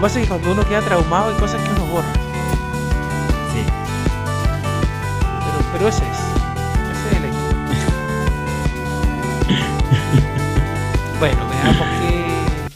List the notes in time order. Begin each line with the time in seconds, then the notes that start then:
Already playing: E3 G3 B3 F#4
0.04 E1 F#4 A4, open hi-hat
0.23 E1 G4 B4, kick, snare, closed hi-hat
0.42 E1 G4 B4 C5, open hi-hat
0.61 D2 D3 F#3 A3 F#4 A4 D5, kick, closed hi-hat
0.80 D2 G4 B4, open hi-hat
0.99 D2 F#4 A4, kick, snare, closed hi-hat
1.18 D2 D5, open hi-hat
1.38 D2 D4 F#4, kick, closed hi-hat
1.58 D2 E4 G4, open hi-hat
1.76 D2 F#4 A4 F#5, kick, snare, closed hi-hat
1.95 D2 F#4 A4, open hi-hat
2.15 D2 D3 B3 F#4 B4, kick, closed hi-hat
2.34 D2 A4 C5, open hi-hat
2.52 D2 F#4 B4, kick, snare, closed hi-hat
2.72 D2 B4, open hi-hat
2.91 D2 D4 F#4, kick, closed hi-hat
3.10 D2 E4 G4, open hi-hat
3.29 D2 F#4 A4 D5, kick, snare, closed hi-hat
3.49 D2 F#4 A4, open hi-hat
3.67 G1 G3 E4 G4 A4, kick, closed hi-hat
3.86 G1 G4 A4 B4, open hi-hat
4.05 E4 A4 B4, kick, snare
4.26 G1 D5, open hi-hat
4.44 G1 E4 G4 E5, kick, closed hi-hat
4.64 G1 F#4 A4 D5, open hi-hat
4.82 G4 A4 B4, kick, snare, closed hi-hat
5.02 G1 G4 B4, open hi-hat
5.21 E1 E3 F#4 G4 A4 F#5, kick, closed hi-hat
5.40 E1 G4 B4, open hi-hat
5.60 E1 A4 F#5, kick, snare
5.79 E1, open hi-hat
5.98 E1 E4 G4, kick, closed hi-hat
6.17 E1 F#4 A4, open hi-hat
6.36 G4 B4, kick, snare, closed hi-hat
6.55 E1 G4 B4, open hi-hat
6.74 D2 D3 F#3 A3 D4 F#4 A4, kick, closed hi-hat
6.93 D2 G4 B4, open hi-hat
7.12 D2 A3 D4 F#4 A4, kick, snare
7.31 D2 A4, open hi-hat
7.51 D2 A3 D4 F#4 A4, kick, closed hi-hat
7.70 D2 E4 G4, open hi-hat
7.88 D2 A3 D4 F#4 A4 C5, kick, snare, closed hi-hat
8.08 D2 F#4 A4, open hi-hat
8.26 D2 B3 D4 F#4 B4, kick, closed hi-hat
8.46 D2 A4 C5, open hi-hat
8.65 D2 B3 D4 F#4 B4, kick, snare, closed hi-hat
8.84 D2, open hi-hat
9.03 D2 B3 D4 F#4 B4, kick, closed hi-hat
9.22 D2 E4 G4, open hi-hat
9.41 D2 B3 D4 F#4 A4 B4, kick, snare, closed hi-hat
9.60 D2 F#4 G4 A4, open hi-hat
9.79 G1 G3 D4 E4 G4 A4 B4, kick, closed hi-hat
9.98 G1 G4 B4, open hi-hat
10.17 G1 D4 E4 G4 A4 B4, kick, snare
10.37 G1 A4, open hi-hat
10.56 G1 D4 E4 G4 B4, kick, closed hi-hat
10.75 G1 F#4 A4, open hi-hat
10.94 D4 E4 G4 B4, kick, snare, closed hi-hat
11.13 G1 G4 A4 B4, open hi-hat
11.33 E1 E3 B3 E4 F#4 G4 A4 B4 F#5, kick, closed hi-hat
11.51 E1 G4 B4, open hi-hat
11.70 E4 F#4 G4 A4 B4 F#5, kick, snare, closed hi-hat
11.89 E1, open hi-hat
12.08 E1 E4 F#4 G4 B4, kick, closed hi-hat
12.27 E1 F#4 A4, open hi-hat
12.46 E4 F#4 G4 A4 B4, kick, snare, closed hi-hat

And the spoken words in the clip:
pasa es que cuando uno queda traumado hay cosas que uno borra. sí. Pero, pero ese es. Ese es el equipo. bueno, veamos qué,